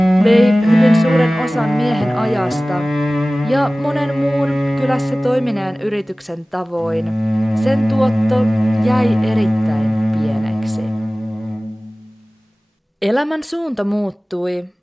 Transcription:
Already playing: F#3
0.21 G#3
0.64 E3 A3
1.07 E3
1.55 D3
2.00 B2
2.51 D3
3.52 C#3
6.82 A2

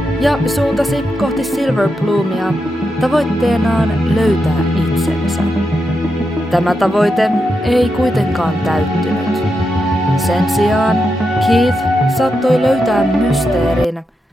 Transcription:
Already playing: A1 C#4 E4 A4
0.08 A2
0.24 A2
0.40 E3
0.56 A2
0.72 A3
0.88 C#3
1.05 A2
1.21 A3
1.37 C#4
1.53 C#4
1.69 C#3
1.85 E2 E3 B3 G#4
2.01 E3
2.17 E3
2.33 B3
2.50 E3
2.66 E4
2.82 G#3
2.98 E3
3.14 E4
3.30 G#3
3.46 G#3
3.62 G#3
3.78 E3
3.94 E3
4.11 E3
4.27 B3
4.43 E3
4.59 E4
4.75 G#3
4.91 E3
5.07 E4
5.24 G#3
5.40 G#3
5.56 G#3
5.72 E3
5.88 E3
6.04 E4
6.20 B3
6.37 E4
6.53 E3
6.69 B3
6.85 G#3
7.01 F#2 F#3 A3 C#4 F#4 F#5
7.17 A3
7.33 A3
7.49 A2
7.66 F#2
7.82 F#2
7.98 F#2
8.14 C#3
8.30 F#2 G#5
8.46 F#3
8.62 B2
8.79 F#2
8.95 F#3
9.11 A3
9.27 A3
9.43 A2
9.59 F#2 A5
9.75 F#2
9.91 F#2
10.08 C#3
10.24 F#2 G#5
10.40 F#3
10.56 B2
10.72 F#2
10.88 F#3 F#5
11.04 A3
11.20 A3 F#5
11.36 A2
11.53 F#2
11.69 F#2
11.85 F#2
12.01 C#3
12.17 B1 B2 B3 D4 F#4 E5
12.33 B3
12.50 E3
12.66 B2
12.82 B3
12.98 D4
13.14 D4
13.30 D3
13.46 B2 D5
13.63 B2
13.79 B2

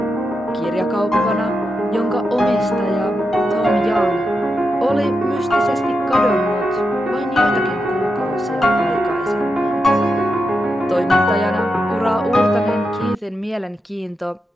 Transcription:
Already playing: C#2 D#4 F4 G4 D#5 G5
0.00 A#3
0.16 C4
0.31 D#4
0.48 A#3
0.64 D#4
0.81 A#3
0.98 D#4
1.12 C2 C5 G#5 C6
1.30 D#4
1.48 F4
1.62 D#4
1.78 G#3
1.94 D#4
2.10 G#3
2.25 D#4
2.38 C2 G#4 D#5 G#5
2.56 G#3
2.71 A#3
2.88 D#4
3.04 G#3
3.19 D#4
3.33 G#3 F#4 F#5
3.51 D#4
3.64 C#2 F4 C#5 F5
3.81 F4
3.95 F4 F#4 C#5 F5
4.11 F4
4.26 G#3
4.42 C#4
4.57 F4
4.73 C#4
4.89 G#2
5.03 F4
5.21 F#4
5.36 F4
5.50 G#3 F5 C#6 F6
5.68 C#4
5.83 F4
6.00 C#4
6.13 C#2 D#5 C6 D#6
6.30 F#4
6.46 G#4
6.61 F#4
6.77 G#3
6.91 C4
7.06 F#4
7.22 C4
7.36 C#2 F#5 D#6 F#6
7.53 F#4
7.69 G#4
7.85 F#4
8.01 G#3
8.17 C4
8.32 F#4
8.49 C4
8.62 C#2 F5 C#6 F6
8.79 F4
8.94 F#4
9.09 F4
9.26 G#3
9.40 C#4
9.56 F4
9.71 C#4
9.85 G#2 C#5 G#5 C#6
10.02 F4
10.18 F#4
10.33 F4
10.49 G#3
10.64 C#4
10.80 F4
10.96 C#4
11.10 F#2 F#5 C#6 F#6
11.27 A#4
11.43 C5
11.58 A#4
11.74 F#3
11.89 C#4
12.05 A#4
12.20 C#4
12.33 G#2 D#5 G#5 D#6
12.52 G#4
12.68 A#4
12.85 G#4
13.01 G#2

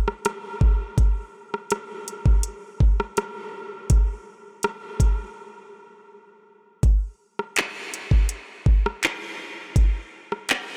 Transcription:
0.08 cross-stick
0.25 cross-stick, closed hi-hat
0.61 kick
0.98 kick, closed hi-hat
1.54 cross-stick
1.70 cross-stick, closed hi-hat
2.08 closed hi-hat
2.26 kick
2.43 closed hi-hat
2.80 kick
3.00 cross-stick
3.17 cross-stick, closed hi-hat
3.90 kick, closed hi-hat
4.63 cross-stick, closed hi-hat
5.00 kick, closed hi-hat
6.83 kick, closed hi-hat
7.39 cross-stick
7.56 clap, closed hi-hat
7.94 closed hi-hat
8.11 kick
8.29 closed hi-hat
8.66 kick
8.86 cross-stick
9.03 clap, closed hi-hat
9.76 kick, closed hi-hat
10.32 cross-stick
10.49 clap, closed hi-hat

